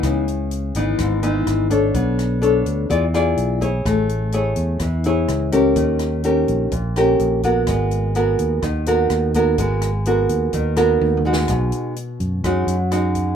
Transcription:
<<
  \new Staff \with { instrumentName = "Nylon-string guitar" } { \time 4/4 \key gis \minor \tempo 4 = 126 << { <e b dis'>8 r4 <e b dis'>4 <e b dis'>4 <d' a' cis''>8~ | <d' a' cis''>4 <d' a' cis''>4 <f' gis' d''>8 <f' gis' d''>4 <e' gis' cis''>8~ | <e' gis' cis''>4 <e' gis' cis''>4 r8 <e' gis' cis''>4 <cis' g' ais'>8~ | <cis' g' ais'>4 <cis' g' ais'>4 r8 <cis' g' ais'>4 <b fis' ais'>8~ |
<b fis' ais'>4 <b fis' ais'>4 r8 <b fis' ais'>4 <b fis' ais'>8 | <b fis' ais'>8 r8 <b fis' ais'>4. <b fis' ais'>4 <gis dis' fis'>8~ | \key b \major <gis dis' fis'>4 r4 <gis dis' fis'>8 r8 <gis dis' fis'>4 | } \\ { cis2 gis,2 | b2 e2 | a2 e2 | dis2 ais,2 |
gis2 dis2 | gis2 dis2 | b,2 fis2 | } >> }
  \new Staff \with { instrumentName = "Fingered electric bass" } { \clef bass \time 4/4 \key gis \minor cis,4. gis,,8 gis,,4 gis,,4 | b,,4. d,8 e,4 b,,4 | a,,4. e,8 e,4 cis,4 | dis,4. ais,,8 ais,,4 ais,,4 |
gis,,4. dis,8 dis,4 dis,4 | gis,,4. dis,8 dis,4 dis,4 | \key b \major b,,8 r4 fis,8 fis,8 fis,4. | }
  \new DrumStaff \with { instrumentName = "Drums" } \drummode { \time 4/4 <hh bd ss>8 hh8 hh8 <hh bd>8 <hh bd ss>8 hh8 <hh ss>8 <hh bd>8 | <hh bd>8 <hh ss>8 hh8 <hh bd>8 <hh bd>8 <hh ss>8 hh8 <hh bd>8 | <hh bd ss>8 hh8 hh8 <hh bd>8 <hh bd ss>8 hh8 <hh ss>8 <hh bd>8 | <hh bd>8 <hh ss>8 hh8 <hh bd>8 <hh bd>8 <hh ss>8 hh8 <hh bd>8 |
<hh bd ss>8 hh8 hh8 <hh bd>8 <hh bd ss>8 hh8 <hh ss>8 <hh bd>8 | <hh bd>8 <hh ss>8 hh8 <hh bd>8 <hh bd>8 <hh ss>8 \tuplet 3/2 { tommh8 toml8 sn8 } | <hh bd ss>8 hh8 hh8 <hh bd>8 <hh bd ss>8 hh8 <hh ss>8 <hh bd>8 | }
>>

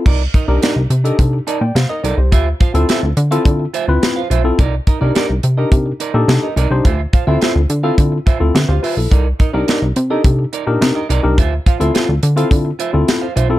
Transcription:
<<
  \new Staff \with { instrumentName = "Clean electric guitar" } { \time 4/4 \key c \dorian \tempo 4 = 106 <ees' bes' d''>16 r16 <ees' bes' ees''>16 <ees' bes' d''>16 <ees' bes' d''>16 r8 <ees' bes' ees''>16 r8 <ees' bes' d''>16 r8 <ees' bes' ees''>16 <ees' bes' d''>16 r16 | <f' c'' e''>16 r16 <f' c'' f''>16 <f' c'' e''>16 <f' c'' e''>16 r8 <f' c'' f''>16 r8 <f' c'' e''>16 r8 <f' c'' f''>16 <f' c'' e''>16 r16 | <ees' bes' d''>16 r16 <ees' bes' ees''>16 <ees' bes' d''>16 <ees' bes' d''>16 r8 <ees' bes' ees''>16 r8 <ees' bes' d''>16 r8 <ees' bes' ees''>16 <ees' bes' d''>16 r16 | <f' c'' e''>16 r16 <f' c'' f''>16 <f' c'' e''>16 <f' c'' e''>16 r8 <f' c'' f''>16 r8 <f' c'' e''>16 r8 <f' c'' f''>16 <f' c'' e''>16 r16 |
<ees' bes' d''>16 r16 <ees' bes' ees''>16 <ees' bes' d''>16 <ees' bes' d''>16 r8 <ees' bes' ees''>16 r8 <ees' bes' d''>16 r8 <ees' bes' ees''>16 <ees' bes' d''>16 r16 | <f' c'' e''>16 r16 <f' c'' f''>16 <f' c'' e''>16 <f' c'' e''>16 r8 <f' c'' f''>16 r8 <f' c'' e''>16 r8 <f' c'' f''>16 <f' c'' e''>16 r16 | }
  \new Staff \with { instrumentName = "Tine electric piano" } { \time 4/4 \key c \dorian << { r2 r8 <ees'' a''>16 <d'' g''>16 <c'' f''>16 <bes' ees''>16 <a' d''>16 <g' c''>16~ | <g' c''>16 r2. r8. | r1 | r2. <b' e''>16 <g' c''>16 <f' b'>16 <e' a'>16~ |
<e' a'>16 r2. r8. | r1 | } \\ { r8. <d' ees' g' bes'>8 r8 <d' ees' g' a'>8 r4. r16 | r8. <c' e' f' a'>8 r8 <c' e' f' a'>8 r8 <c' e' f' b'>8 r8 <c' e' f' a'>16 | r8. <d' ees' g' bes'>8 r8 <d' ees' g' bes'>8 r8 <d' ees' g' a'>8 r8 <d' ees' g' c''>16 | r8. <c' e' f' a'>8 r8 <c' e' f' a'>8 r8 <c' e' f' a'>8 r8. |
r8. <d' ees' g' bes'>8 r8 <d' ees' g' a'>8 r8 <d' ees' g' bes'>8 r8 <d' ees' g' bes'>16 | r8. <c' e' f' a'>8 r8 <c' e' f' a'>8 r8 <c' e' f' a'>8 r8 <c' e' f' a'>16 | } >> }
  \new Staff \with { instrumentName = "Analog synth bass" } { \clef bass \time 4/4 \key c \dorian c,8 r16 c,16 r16 c,16 c8 c8 r16 bes,16 c16 r16 c,16 c,16 | d,8 r16 d,16 r16 d,16 d8 d8 r16 d,16 r8 b,,8 | c,8 r16 c,16 r16 c,16 c8 c8 r16 bes,16 c16 r16 c,16 c,16 | d,8 r16 d,16 r16 d,16 d8 d8 r16 d,16 d16 d,16 r16 b,,16 |
c,8 r16 c,16 r16 c,16 c8 c8 r16 bes,16 c16 r16 c,16 c,16 | d,8 r16 d,16 r16 d,16 d8 d8 r16 d,16 r8 b,,8 | }
  \new DrumStaff \with { instrumentName = "Drums" } \drummode { \time 4/4 <cymc bd>8 <hh bd>8 <hh sn>8 hh16 hh16 <hh bd>8 hh8 <hh sn>8 hh8 | <hh bd>8 <hh bd>16 hh16 <hh sn>8 hh16 hh16 <hh bd>8 hh8 <hh sn>8 hh8 | <hh bd>8 <hh bd>8 <hh sn>8 hh8 <hh bd>8 hh8 <hh sn>8 hh8 | <hh bd>8 <hh bd>8 <hh sn>8 hh8 <hh bd>8 <hh bd>8 <hh sn>8 hho8 |
<hh bd>8 <hh bd>8 <hh sn>8 hh8 <hh bd>8 hh8 <hh sn>8 hh8 | <hh bd>8 <hh bd>16 hh16 <hh sn>8 hh16 hh16 <hh bd>8 hh8 <hh sn>8 hh8 | }
>>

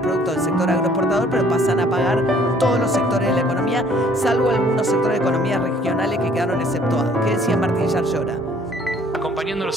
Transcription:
<<
  \new Staff \with { instrumentName = "Grand piano" } { \time 3/4 \key c \major \tempo 4 = 92 << { r2. | c''8 d''8 e''8 d''8 c''8 a'8 | b'8 g'8 r8 b'8 c''4 | \key d \minor e''4 d''4 cis''4 |
d''2~ d''8 r8 | } \\ { fis'8 d'8 e'8 fis'8 g'4 | e'16 g'16 f'16 e'16 c'16 d'16 e'16 f'4~ f'16 | g'8 a'16 b'16 a'8 g'16 f'16 e'8 d'8 | e'16 f'16 g'16 f'16 e'16 d'16 c'16 d'16 e'16 f'16 g'16 a'16 |
g'4 f'8 a'16 g'16 f'16 g'16 a'16 bes'16 | } >> }
  \new Staff \with { instrumentName = "Grand piano" } { \clef bass \time 3/4 \key c \major d8 e16 fis16 e8 d16 c16 b,8 a,8 | c8 b,8 a,8 b,8 c8 d8 | g,8 b,8 c8 d8 c4 | \key d \minor g,8 bes,8 c8 bes,8 a,8 f,8 |
d,2~ d,8 r8 | }
>>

